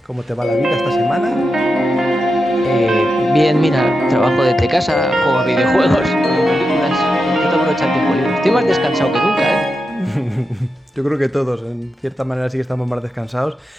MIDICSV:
0, 0, Header, 1, 8, 480
1, 0, Start_track
1, 0, Key_signature, -5, "major"
1, 0, Tempo, 447761
1, 449, Time_signature, 5, 2, 24, 8
1, 12299, End_track
2, 0, Start_track
2, 0, Title_t, "Violin"
2, 0, Program_c, 0, 40
2, 6932, Note_on_c, 0, 80, 71
2, 7111, Note_off_c, 0, 80, 0
2, 7173, Note_on_c, 0, 84, 64
2, 7351, Note_off_c, 0, 84, 0
2, 9329, Note_on_c, 0, 80, 63
2, 9509, Note_off_c, 0, 80, 0
2, 9569, Note_on_c, 0, 84, 59
2, 9749, Note_off_c, 0, 84, 0
2, 10049, Note_on_c, 0, 80, 90
2, 10273, Note_off_c, 0, 80, 0
2, 12299, End_track
3, 0, Start_track
3, 0, Title_t, "Vibraphone"
3, 0, Program_c, 1, 11
3, 447, Note_on_c, 1, 73, 61
3, 761, Note_off_c, 1, 73, 0
3, 930, Note_on_c, 1, 77, 59
3, 1242, Note_off_c, 1, 77, 0
3, 1890, Note_on_c, 1, 72, 62
3, 2202, Note_off_c, 1, 72, 0
3, 2369, Note_on_c, 1, 77, 59
3, 2681, Note_off_c, 1, 77, 0
3, 2846, Note_on_c, 1, 73, 75
3, 3160, Note_off_c, 1, 73, 0
3, 3329, Note_on_c, 1, 77, 64
3, 3641, Note_off_c, 1, 77, 0
3, 4287, Note_on_c, 1, 72, 79
3, 4601, Note_off_c, 1, 72, 0
3, 4768, Note_on_c, 1, 77, 68
3, 5081, Note_off_c, 1, 77, 0
3, 5249, Note_on_c, 1, 72, 88
3, 5562, Note_off_c, 1, 72, 0
3, 5730, Note_on_c, 1, 75, 72
3, 6042, Note_off_c, 1, 75, 0
3, 6210, Note_on_c, 1, 68, 61
3, 6522, Note_off_c, 1, 68, 0
3, 6686, Note_on_c, 1, 70, 86
3, 7000, Note_off_c, 1, 70, 0
3, 7165, Note_on_c, 1, 75, 65
3, 7480, Note_off_c, 1, 75, 0
3, 7648, Note_on_c, 1, 72, 69
3, 7961, Note_off_c, 1, 72, 0
3, 8127, Note_on_c, 1, 75, 58
3, 8441, Note_off_c, 1, 75, 0
3, 8607, Note_on_c, 1, 68, 56
3, 8921, Note_off_c, 1, 68, 0
3, 9085, Note_on_c, 1, 70, 73
3, 9400, Note_off_c, 1, 70, 0
3, 9561, Note_on_c, 1, 75, 54
3, 9878, Note_off_c, 1, 75, 0
3, 10047, Note_on_c, 1, 73, 80
3, 10271, Note_off_c, 1, 73, 0
3, 12299, End_track
4, 0, Start_track
4, 0, Title_t, "Clean electric guitar"
4, 0, Program_c, 2, 27
4, 693, Note_on_c, 2, 72, 51
4, 1003, Note_off_c, 2, 72, 0
4, 1649, Note_on_c, 2, 63, 57
4, 1962, Note_off_c, 2, 63, 0
4, 2129, Note_on_c, 2, 65, 61
4, 2441, Note_off_c, 2, 65, 0
4, 3092, Note_on_c, 2, 72, 70
4, 3402, Note_off_c, 2, 72, 0
4, 4049, Note_on_c, 2, 63, 64
4, 4362, Note_off_c, 2, 63, 0
4, 4533, Note_on_c, 2, 65, 67
4, 4843, Note_off_c, 2, 65, 0
4, 5493, Note_on_c, 2, 70, 70
4, 5803, Note_off_c, 2, 70, 0
4, 5971, Note_on_c, 2, 60, 90
4, 6282, Note_off_c, 2, 60, 0
4, 6454, Note_on_c, 2, 63, 65
4, 6763, Note_off_c, 2, 63, 0
4, 6932, Note_on_c, 2, 66, 62
4, 7242, Note_off_c, 2, 66, 0
4, 7409, Note_on_c, 2, 68, 77
4, 7721, Note_off_c, 2, 68, 0
4, 7887, Note_on_c, 2, 70, 62
4, 8201, Note_off_c, 2, 70, 0
4, 8369, Note_on_c, 2, 60, 83
4, 8681, Note_off_c, 2, 60, 0
4, 8848, Note_on_c, 2, 63, 58
4, 9161, Note_off_c, 2, 63, 0
4, 9332, Note_on_c, 2, 66, 61
4, 9642, Note_off_c, 2, 66, 0
4, 9811, Note_on_c, 2, 68, 80
4, 10049, Note_on_c, 2, 63, 84
4, 10122, Note_off_c, 2, 68, 0
4, 10273, Note_off_c, 2, 63, 0
4, 12299, End_track
5, 0, Start_track
5, 0, Title_t, "Alto flute"
5, 0, Program_c, 3, 73
5, 447, Note_on_c, 3, 65, 52
5, 4965, Note_off_c, 3, 65, 0
5, 5247, Note_on_c, 3, 63, 74
5, 9765, Note_off_c, 3, 63, 0
5, 12299, End_track
6, 0, Start_track
6, 0, Title_t, "Violin section"
6, 0, Program_c, 4, 48
6, 452, Note_on_c, 4, 60, 64
6, 458, Note_on_c, 4, 65, 63
6, 4968, Note_off_c, 4, 60, 0
6, 4971, Note_off_c, 4, 65, 0
6, 5245, Note_on_c, 4, 63, 80
6, 5247, Note_on_c, 4, 58, 81
6, 9764, Note_off_c, 4, 63, 0
6, 9766, Note_off_c, 4, 58, 0
6, 12299, End_track
7, 0, Start_track
7, 0, Title_t, "Grand piano"
7, 0, Program_c, 5, 0
7, 1404, Note_on_c, 5, 49, 59
7, 1719, Note_off_c, 5, 49, 0
7, 1885, Note_on_c, 5, 48, 68
7, 2200, Note_off_c, 5, 48, 0
7, 3808, Note_on_c, 5, 49, 78
7, 4121, Note_off_c, 5, 49, 0
7, 4286, Note_on_c, 5, 48, 81
7, 4600, Note_off_c, 5, 48, 0
7, 6207, Note_on_c, 5, 49, 76
7, 6521, Note_off_c, 5, 49, 0
7, 6695, Note_on_c, 5, 48, 81
7, 7004, Note_off_c, 5, 48, 0
7, 7173, Note_on_c, 5, 49, 64
7, 7483, Note_off_c, 5, 49, 0
7, 8608, Note_on_c, 5, 49, 65
7, 8921, Note_off_c, 5, 49, 0
7, 9087, Note_on_c, 5, 48, 64
7, 9401, Note_off_c, 5, 48, 0
7, 9571, Note_on_c, 5, 49, 54
7, 9882, Note_off_c, 5, 49, 0
7, 10047, Note_on_c, 5, 51, 76
7, 10271, Note_off_c, 5, 51, 0
7, 12299, End_track
8, 0, Start_track
8, 0, Title_t, "Cello"
8, 0, Program_c, 6, 42
8, 451, Note_on_c, 6, 37, 54
8, 5111, Note_off_c, 6, 37, 0
8, 5246, Note_on_c, 6, 42, 78
8, 9909, Note_off_c, 6, 42, 0
8, 10049, Note_on_c, 6, 37, 70
8, 10273, Note_off_c, 6, 37, 0
8, 12299, End_track
0, 0, End_of_file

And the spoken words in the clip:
¿Cómo te va la vida esta semana? Eh, bien, mira, trabajo desde casa, juego a videojuegos, veo películas, e intento aprovechar el tiempo libre. Estoy más descansado que nunca, ¿eh? Yo creo que todos, en cierta manera, sí que estamos más descansados.